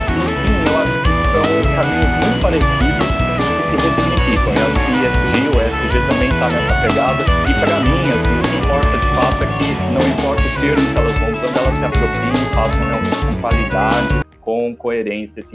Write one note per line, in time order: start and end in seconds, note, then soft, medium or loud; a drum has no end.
0.00 1.64 E3 medium
0.00 0.89 B3 medium
0.00 0.16 E5 medium
0.07 0.32 E2 loud
0.07 0.86 C#3 medium
0.07 1.03 E3 medium
0.07 0.85 A3 medium
0.07 0.28 C#4 medium
0.07 1.06 E4 medium
0.07 0.30 F#4 medium
0.07 0.84 A4 medium
0.07 kick medium
0.07 ride medium
0.17 0.27 C#5 medium
0.17 snare soft
0.26 0.84 C#4 medium
0.26 0.36 A4 medium
0.26 0.68 A4 medium
0.26 ride medium
0.36 0.44 C#2 medium
0.36 0.47 B4 medium
0.47 0.83 C#3 medium
0.47 0.66 C#5 medium
0.47 kick medium
0.47 ride medium
0.55 0.72 F#1 medium
0.66 1.08 F#4 medium
0.66 0.76 A4 medium
0.66 1.07 B4 loud
0.66 snare loud
0.66 ride loud
0.75 0.85 E5 medium
0.85 0.93 B1 loud
0.85 1.03 C#3 medium
0.85 0.95 C#5 medium
0.85 ride medium
0.95 1.04 B4 medium
1.04 1.21 E2 medium
1.04 2.59 E2 medium
1.04 1.82 E3 medium
1.04 1.84 B3 loud
1.04 1.85 D4 loud
1.04 1.86 G#4 loud
1.04 1.24 B4 loud
1.04 1.46 D5 loud
1.04 kick loud
1.04 ride loud
1.24 2.03 B3 medium
1.24 1.34 C#5 medium
1.24 kick medium
1.24 ride medium
1.34 1.63 G#2 medium
1.34 1.53 F#4 medium
1.44 2.59 G#3 medium
1.44 1.64 E5 loud
1.44 snare loud
1.44 ride medium
1.54 1.73 A4 medium
1.63 1.88 C#3 medium
1.63 2.59 E3 medium
1.63 1.85 E5 medium
1.63 kick medium
1.63 ride medium
1.73 1.82 D5 medium
1.83 2.59 E3 medium
1.83 2.61 B3 medium
1.83 2.62 D4 medium
1.83 2.42 D4 medium
1.83 2.61 G#4 medium
1.83 1.93 B4 medium
1.83 2.34 F#5 loud
1.83 ride loud
1.91 2.22 E2 medium
1.91 2.12 G#4 medium
2.02 2.81 B3 medium
2.02 kick medium
2.02 ride medium
2.12 2.31 F#4 medium
2.21 2.37 B1 loud
2.21 2.59 B2 medium
2.21 snare loud
2.21 ride loud
2.31 2.41 B4 medium
2.41 3.38 D4 medium
2.41 2.50 G#4 medium
2.41 kick medium
2.41 ride medium
2.50 2.58 E2 medium
2.50 2.70 A4 medium
2.50 snare soft
2.60 4.15 E2 medium
2.60 2.77 C#3 medium
2.60 3.37 E3 loud
2.60 3.39 B3 loud
2.60 3.38 D4 loud
2.60 3.39 G#4 loud
2.60 2.83 D5 loud
2.60 kick loud
2.60 ride loud
2.70 2.90 B4 medium
2.81 2.91 A3 medium
2.81 3.02 F#5 loud
2.81 kick medium
2.81 ride medium
2.88 3.05 D2 medium
2.88 3.59 B3 soft
2.99 4.15 G#3 medium
2.99 3.09 C#5 medium
2.99 3.40 E5 loud
2.99 snare loud
2.99 ride loud
3.09 3.29 E5 medium
3.09 kick medium
3.19 3.44 B1 medium
3.19 4.14 E3 medium
3.19 kick medium
3.19 ride medium
3.29 3.38 B4 medium
3.38 4.15 E3 medium
3.38 4.18 B3 medium
3.38 3.97 D4 medium
3.38 4.16 D4 medium
3.38 3.48 G#4 medium
3.38 4.17 G#4 medium
3.38 3.77 D5 loud
3.38 snare medium
3.48 3.56 E2 medium
3.48 3.58 A4 medium
3.59 3.69 A3 medium
3.59 3.78 B4 medium
3.68 3.76 D2 loud
3.68 4.17 B3 soft
3.77 3.95 C#2 medium
3.77 4.15 B2 medium
3.77 3.88 G#4 medium
3.77 4.19 D5 loud
3.77 snare medium
3.87 3.97 E5 medium
3.96 4.14 B1 medium
3.96 4.95 D4 medium
3.96 4.07 D5 medium
3.96 snare medium
4.08 4.16 B4 medium
4.17 4.33 B1 medium
4.17 4.93 B2 medium
4.17 4.75 B2 medium
4.17 4.96 F#3 medium
4.17 4.97 B3 loud
4.17 4.94 D4 medium
4.17 4.98 F#4 loud
4.17 4.36 B4 medium
4.17 4.36 C#5 loud
4.17 kick loud
4.17 crash medium
4.27 snare soft
4.36 4.46 C#5 medium
4.36 4.45 D5 medium
4.36 kick medium
4.36 ride medium
4.45 4.76 D2 medium
4.45 4.66 F#4 medium
4.56 5.50 A3 medium
4.56 4.73 B4 medium
4.56 snare loud
4.56 ride medium
4.66 4.85 A4 medium
4.75 4.99 G#2 medium
4.75 5.53 D3 medium
4.75 4.95 C#5 medium
4.75 kick medium
4.75 snare soft
4.75 ride medium
4.85 4.94 D5 medium
4.94 5.51 B2 medium
4.94 5.52 F#3 medium
4.94 5.52 B3 medium
4.94 5.53 D4 medium
4.94 5.52 B4 loud
4.94 5.04 B4 medium
4.94 ride medium
4.98 5.53 D4 medium
4.98 5.54 F#4 medium
5.04 5.33 B1 medium
5.04 5.23 A4 medium
5.14 5.33 A2 medium
5.14 kick medium
5.14 ride medium
5.24 5.43 F#4 medium
5.33 5.41 G#2 loud
5.33 5.53 B2 medium
5.33 snare loud
5.33 ride loud
5.43 5.52 B4 medium
5.51 5.93 C#2 loud
5.51 6.28 C#3 medium
5.51 6.11 C#3 medium
5.51 6.31 E3 medium
5.51 6.10 E3 medium
5.51 6.29 A3 medium
5.51 5.92 B3 medium
5.51 6.29 E4 medium
5.51 5.62 G#4 medium
5.51 6.28 A4 loud
5.51 kick loud
5.51 crash medium
5.56 5.72 C#4 medium
5.56 6.31 F#4 medium
5.62 5.81 A4 medium
5.73 6.49 C#4 medium
5.73 5.92 A4 medium
5.81 6.01 B4 medium
5.90 7.05 B3 medium
5.90 6.13 B4 medium
5.90 kick medium
5.90 ride medium
6.01 6.17 F#1 medium
6.11 7.27 E3 medium
6.11 6.20 C#5 medium
6.11 6.32 C#5 loud
6.11 snare loud
6.11 ride medium
6.20 6.40 E5 medium
6.20 kick medium
6.29 6.55 E2 loud
6.29 7.08 C#3 medium
6.29 7.26 E3 medium
6.29 7.07 A3 medium
6.29 7.28 E4 medium
6.29 6.88 F#4 medium
6.29 7.06 A4 medium
6.29 6.52 B4 medium
6.29 kick medium
6.29 ride medium
6.40 6.50 C#5 medium
6.40 snare soft
6.50 7.06 C#4 medium
6.50 6.59 A4 medium
6.50 6.71 A4 medium
6.50 ride loud
6.59 6.67 C#2 medium
6.59 6.68 B4 medium
6.69 7.05 C#3 medium
6.69 6.89 C#5 medium
6.69 6.89 F#5 loud
6.69 kick medium
6.69 ride medium
6.78 6.94 F#1 loud
6.87 7.29 F#4 medium
6.87 6.98 A4 medium
6.87 7.29 E5 loud
6.87 snare loud
6.87 ride loud
6.99 7.07 E5 medium
7.07 7.15 D2 medium
7.07 7.24 C#3 medium
7.07 7.18 C#5 medium
7.07 ride medium
7.18 7.26 B4 medium
7.18 snare soft
7.26 8.79 E2 medium
7.26 7.43 E2 medium
7.26 8.03 E3 medium
7.26 7.85 E3 medium
7.26 7.65 G#3 medium
7.26 8.03 B3 loud
7.26 7.46 B3 medium
7.26 8.06 D4 medium
7.26 8.05 D4 medium
7.26 8.04 G#4 loud
7.26 7.46 B4 medium
7.26 7.47 D5 loud
7.26 kick loud
7.26 ride loud
7.45 7.56 A3 medium
7.45 7.56 C#5 medium
7.45 7.66 F#5 loud
7.45 kick medium
7.45 ride medium
7.56 7.86 G#2 medium
7.56 8.24 B3 soft
7.56 7.75 F#4 medium
7.56 snare soft
7.65 8.80 G#3 medium
7.65 7.85 E5 loud
7.65 snare loud
7.65 ride medium
7.76 7.95 B4 medium
7.83 8.09 C#3 medium
7.83 8.86 E3 medium
7.83 8.03 D5 medium
7.83 kick medium
7.83 ride medium
7.95 8.06 D5 medium
8.03 8.82 E3 medium
8.03 8.81 B3 medium
8.03 8.64 D4 medium
8.03 8.83 D4 medium
8.03 8.82 G#4 medium
8.03 8.22 B4 medium
8.03 8.15 B4 medium
8.03 ride medium
8.14 8.45 E2 medium
8.14 8.34 A4 medium
8.23 8.80 B3 medium
8.23 8.43 B4 medium
8.23 kick medium
8.23 ride medium
8.34 8.53 F#4 medium
8.41 8.59 B1 loud
8.41 8.80 B2 medium
8.41 8.60 C#5 medium
8.41 snare loud
8.41 ride medium
8.53 8.62 B4 medium
8.61 9.02 D4 medium
8.61 8.72 G#4 medium
8.61 9.94 D5 medium
8.61 kick medium
8.61 ride medium
8.72 8.80 E2 loud
8.72 8.92 A4 medium
8.81 8.98 D2 loud
8.81 11.94 D2 medium
8.81 9.58 D3 loud
8.81 9.59 F#3 medium
8.81 9.59 A3 medium
8.81 9.59 D4 medium
8.81 9.60 F#4 loud
8.81 kick loud
8.81 ride loud
8.92 9.11 B4 medium
9.02 9.60 F#4 medium
9.02 kick medium
9.02 ride medium
9.11 9.27 C#2 medium
9.11 snare soft
9.21 10.36 A3 medium
9.21 9.31 C#5 medium
9.21 snare loud
9.21 ride loud
9.31 9.50 E5 medium
9.31 kick medium
9.41 9.65 A1 medium
9.41 kick medium
9.41 ride medium
9.50 9.60 C#5 medium
9.59 10.36 D3 medium
9.59 10.37 F#3 medium
9.59 10.37 A3 medium
9.59 10.37 D4 medium
9.59 9.80 F#4 medium
9.59 10.38 F#4 medium
9.59 9.70 A4 medium
9.59 snare medium
9.69 9.77 D2 medium
9.69 9.80 B4 medium
9.78 9.96 F#2 medium
9.78 10.19 F#4 medium
9.78 9.99 C#5 medium
9.97 10.15 E2 medium
9.97 10.38 A2 medium
9.97 10.09 A4 medium
9.97 snare loud
10.09 10.19 E5 medium
10.17 10.35 D2 medium
10.17 10.36 F#4 medium
10.17 10.28 C#5 medium
10.17 snare medium
10.29 10.38 A4 medium
10.37 10.46 D2 medium
10.37 11.18 A3 medium
10.37 10.78 C#4 medium
10.37 10.58 C#5 loud
10.37 kick loud
10.37 crash medium
10.41 10.58 F#4 medium
10.48 10.67 C#5 medium
10.56 10.89 C#2 medium
10.56 13.54 F#4 medium
10.56 10.77 B4 medium
10.56 closed hi-hat medium
10.68 10.76 G#4 medium
10.76 11.37 C#4 soft
10.76 10.96 E4 medium
10.76 10.94 A4 medium
10.76 snare medium
10.76 closed hi-hat medium
10.94 11.13 D3 medium
10.94 12.96 D3 medium
10.94 11.35 A4 medium
10.94 11.16 C#5 medium
10.94 kick medium
10.94 closed hi-hat soft
11.07 snare soft
11.16 11.96 A3 medium
11.16 11.24 A4 medium
11.16 kick medium
11.16 closed hi-hat medium
11.25 11.35 A4 medium
11.34 11.97 C#4 medium
11.34 11.55 E4 medium
11.34 11.44 E5 medium
11.34 closed hi-hat medium
11.44 11.54 B4 medium
11.44 snare soft
11.54 11.95 A2 medium
11.54 11.73 F#4 medium
11.54 11.64 C#5 medium
11.54 snare loud
11.54 closed hi-hat medium
11.64 11.89 D2 medium
11.64 11.84 A4 medium
11.64 kick medium
11.72 11.91 A4 medium
11.72 closed hi-hat medium
11.83 11.93 C#5 medium
11.92 12.02 D2 medium
11.92 12.32 F#4 medium
11.92 12.03 G#4 medium
11.92 kick loud
11.92 closed hi-hat medium
11.96 12.74 A3 medium
11.96 12.16 C#4 medium
12.03 12.13 A4 medium
12.13 12.46 A1 medium
12.13 12.34 C#4 medium
12.13 12.23 B4 medium
12.13 closed hi-hat medium
12.23 12.43 C#5 medium
12.30 12.71 G#4 medium
12.30 snare medium
12.30 closed hi-hat medium
12.35 12.93 C#4 soft
12.43 12.52 A4 medium
12.52 12.94 C#2 medium
12.52 12.72 D5 medium
12.52 kick medium
12.52 closed hi-hat medium
12.63 snare soft
12.70 13.30 A4 medium
12.70 kick medium
12.70 closed hi-hat medium
12.74 13.53 A3 medium
12.82 12.92 C#5 medium
12.92 13.53 C#4 medium
12.92 13.11 B4 medium
12.92 closed hi-hat medium
13.01 13.09 F#2 medium
13.01 snare soft
13.12 13.52 A2 medium
13.12 13.32 C#5 medium
13.12 snare loud
13.12 closed hi-hat medium
13.22 13.30 D3 medium
13.22 kick medium
13.31 13.39 F#2 medium
13.31 13.42 B4 medium
13.31 closed hi-hat medium
13.42 13.51 A4 medium
13.49 13.59 D2 medium
13.49 14.22 G#3 medium
13.49 13.68 C#5 loud
13.49 kick loud
13.49 closed hi-hat medium
13.54 13.91 C#4 medium
13.54 13.71 F#4 medium
13.61 13.80 C#5 medium
13.70 14.03 C#2 medium
13.70 14.22 F#4 medium
13.70 14.22 B4 medium
13.70 closed hi-hat soft
13.81 13.90 G#4 medium
13.91 14.22 C#4 medium
13.91 14.10 E4 medium
13.91 snare medium
13.91 closed hi-hat medium
14.01 snare soft
14.10 14.22 D3 medium
14.10 14.22 C#5 medium
14.10 kick medium
14.10 closed hi-hat medium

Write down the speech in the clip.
No fim, eu acho que são caminhos muito parecidos e que se ressignificam. E acho que o ESG, o ESG também está nessa pegada. E para mim, assim, o que importa de fato é que não importa o termo que elas vão usando, elas se apropriem e façam realmente com qualidade, com coerência esse